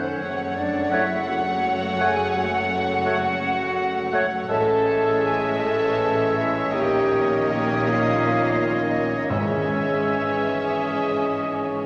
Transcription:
0.00 0.16 F#1 soft
0.00 0.17 F#2 medium
0.00 0.20 D#3 medium
0.00 0.16 A3 medium
0.00 0.57 C#4 loud
0.00 0.17 C5 medium
0.00 0.55 C#5 medium
0.00 0.17 F#5 medium
0.20 4.46 F#1 medium
0.20 4.46 F#2 medium
0.20 4.32 C#3 medium
0.20 4.46 A3 medium
0.20 4.32 A3 medium
0.20 4.46 C#5 medium
0.20 4.46 F#5 medium
0.56 0.92 D4 loud
0.56 0.92 D5 medium
0.91 1.05 A3 medium
0.91 1.29 E4 loud
0.91 1.05 C#5 medium
0.91 1.27 E5 medium
0.91 1.04 F#5 medium
1.27 2.01 F#4 loud
1.27 1.99 F#5 loud
1.98 2.13 A3 medium
1.98 2.36 G#4 loud
1.98 2.13 C#5 medium
1.98 2.12 F#5 medium
1.98 2.35 G#5 loud
2.34 4.33 F#4 loud
2.34 4.23 F#5 loud
3.06 3.18 A3 medium
3.06 3.18 C#5 medium
3.06 3.18 F#5 medium
4.12 4.26 A3 medium
4.12 4.27 C#5 medium
4.12 4.25 F#5 medium
4.49 6.69 A1 medium
4.49 6.69 A2 medium
4.49 5.54 E3 medium
4.49 5.54 G#3 medium
4.49 6.69 G#3 medium
4.49 5.54 C#4 medium
4.49 5.21 A4 loud
4.49 9.27 C#5 medium
4.49 5.55 C#5 medium
4.49 6.69 E5 medium
4.49 5.54 E5 medium
4.49 5.22 A5 loud
5.23 5.59 G#4 loud
5.23 5.58 G#5 loud
5.57 6.71 E3 medium
5.57 6.74 G#3 medium
5.57 6.71 C#4 medium
5.57 6.35 A4 loud
5.57 6.71 C#5 medium
5.57 6.73 E5 medium
5.57 6.35 A5 loud
6.34 6.73 E4 loud
6.34 6.73 E5 medium
6.71 9.27 A#1 medium
6.71 9.27 A#2 medium
6.71 9.31 D#3 medium
6.71 9.27 A#3 medium
6.71 9.30 A#3 medium
6.71 9.27 C#4 medium
6.71 7.48 G4 loud
6.71 9.27 C#5 medium
6.71 9.29 D#5 medium
6.71 9.26 D#5 medium
6.71 7.47 G5 medium
7.49 7.89 G4 medium
7.49 7.88 G5 medium
7.87 8.82 F4 loud
7.87 8.78 F5 medium
8.79 9.31 D#4 medium
8.79 9.28 D#5 medium
9.29 11.86 G#1 medium
9.29 10.62 G#2 medium
9.29 11.86 G#2 medium
9.29 11.86 E3 medium
9.29 11.63 G#3 medium
9.29 11.86 C#4 medium
9.29 11.86 G#4 medium
9.29 11.63 C#5 medium
9.29 11.86 C#5 medium
9.29 11.86 E5 medium
9.29 10.54 E5 medium
9.29 11.86 G#5 medium
10.66 11.57 D#5 medium
11.56 11.86 C#5 medium

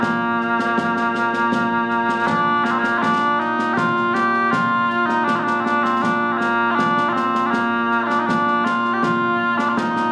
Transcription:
0.00 10.11 A#2 medium
0.00 2.64 A#3 medium
0.00 concert bass drum medium
0.00 snare loud
0.41 snare soft
0.59 snare medium
0.78 concert bass drum medium
0.78 snare loud
0.97 snare medium
1.15 snare medium
1.33 snare medium
1.52 concert bass drum medium
1.52 snare medium
1.90 snare soft
2.09 snare medium
2.27 2.64 D4 loud
2.27 concert bass drum medium
2.27 snare loud
2.64 2.71 A#3 loud
2.64 snare medium
2.71 2.79 C4 medium
2.79 2.98 A#3 loud
2.84 snare medium
2.98 3.40 D4 loud
2.98 3.02 F4 loud
3.03 concert bass drum medium
3.03 snare medium
3.40 3.73 D#4 loud
3.40 snare soft
3.59 snare medium
3.73 4.14 F4 loud
3.73 3.77 G4 loud
3.73 concert bass drum medium
3.73 snare loud
3.97 snare soft
4.14 4.51 G4 loud
4.14 snare medium
4.33 snare soft
4.51 5.06 F4 loud
4.51 concert bass drum medium
4.51 snare medium
4.90 snare soft
5.06 5.24 D#4 loud
5.06 snare medium
5.24 5.36 D4 loud
5.24 concert bass drum soft
5.24 snare medium
5.36 5.44 D#4 medium
5.36 5.39 F4 medium
5.44 5.60 D4 medium
5.44 snare medium
5.60 5.64 C4 medium
5.64 5.83 D4 loud
5.64 snare medium
5.83 6.02 C4 loud
5.83 snare medium
6.02 6.32 D4 medium
6.02 concert bass drum medium
6.02 snare medium
6.32 6.38 C4 medium
6.38 6.71 A#3 medium
6.38 snare medium
6.71 6.75 F4 loud
6.75 7.09 D4 loud
6.75 concert bass drum medium
6.75 snare medium
6.97 snare medium
7.09 7.46 C4 loud
7.09 7.13 F4 loud
7.16 snare medium
7.35 snare medium
7.46 7.51 D4 medium
7.51 8.03 A#3 medium
7.51 concert bass drum soft
7.51 snare medium
7.91 snare soft
8.03 8.19 D4 loud
8.03 8.07 F4 loud
8.10 snare medium
8.19 8.27 D#4 medium
8.27 8.65 D4 loud
8.27 concert bass drum medium
8.27 snare medium
8.48 snare soft
8.65 8.93 F4 loud
8.65 snare medium
8.85 snare soft
8.93 9.03 G4 medium
9.03 9.58 F4 loud
9.03 concert bass drum medium
9.03 snare loud
9.58 9.69 D4 loud
9.58 snare medium
9.69 9.77 F4 medium
9.77 10.11 D#4 medium
9.77 concert bass drum medium
9.77 snare loud
9.96 snare medium

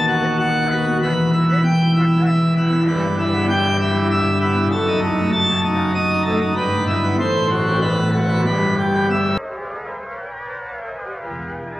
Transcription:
0.00 0.98 D#1 medium
0.00 0.98 D#2 medium
0.08 0.36 F#4 medium
0.39 0.68 F#5 medium
0.70 0.85 B3 medium
0.70 0.97 F#4 medium
1.02 2.83 E1 medium
1.02 2.83 E2 medium
1.02 1.30 B4 medium
1.33 1.61 E4 medium
1.49 1.63 B3 medium
1.64 1.92 G5 loud
1.95 2.23 E4 medium
2.26 2.53 E5 medium
2.57 2.71 B3 medium
2.57 2.83 E4 medium
2.87 4.68 G1 loud
2.87 4.68 G2 medium
2.87 3.15 B4 medium
3.18 3.46 E4 medium
3.33 3.47 B3 medium
3.50 3.77 G5 loud
3.80 4.08 E4 medium
4.11 4.38 E5 medium
4.41 4.55 B3 medium
4.41 4.67 E4 medium
4.71 6.52 F#1 loud
4.71 6.52 F#2 loud
4.71 4.99 A4 medium
4.87 5.00 D#4 medium
5.02 5.30 D#4 medium
5.18 5.32 A3 medium
5.32 5.60 A5 loud
5.63 5.91 D#4 medium
5.94 6.22 D#5 medium
6.09 6.23 D#4 medium
6.25 6.39 A3 medium
6.25 6.39 D#4 medium
6.41 6.54 D#4 medium
6.56 7.17 G1 medium
6.56 7.17 G2 medium
6.56 6.84 B4 loud
6.87 7.14 E4 medium
7.03 7.16 B3 medium
7.19 7.80 A1 medium
7.19 7.80 A2 medium
7.19 7.47 C5 medium
7.50 7.77 F#4 medium
7.66 7.79 C4 medium
7.82 8.44 A1 medium
7.82 8.44 A2 medium
7.82 8.10 B4 medium
8.13 8.41 F#4 medium
8.29 8.43 B3 medium
8.46 9.38 G1 medium
8.46 9.38 G2 medium
8.46 8.75 B4 medium
8.78 9.07 G4 medium
8.94 9.08 B3 medium
9.10 9.38 E5 medium

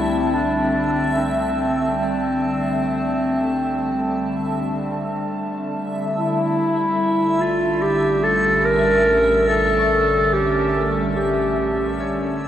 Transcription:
0.00 6.12 C2 medium
0.00 6.16 D3 medium
0.00 12.47 G3 medium
0.00 6.16 A3 medium
0.00 6.16 C4 medium
0.00 0.35 E4 medium
0.00 6.15 E5 medium
0.00 12.47 A5 medium
0.34 1.19 D4 medium
1.17 5.34 C4 medium
6.15 12.47 A1 medium
6.15 12.47 D3 medium
6.15 12.47 A3 medium
6.15 7.41 E4 medium
6.15 12.47 E5 medium
7.05 12.47 C#4 medium
7.40 7.84 F4 medium
7.82 8.25 G4 medium
8.23 8.66 A4 loud
8.65 9.48 A#4 loud
9.48 10.34 A4 loud
9.79 10.79 C#6 soft
10.33 10.89 G4 medium
10.63 12.47 E5 soft
11.15 11.95 G4 medium
12.00 12.47 C#5 soft

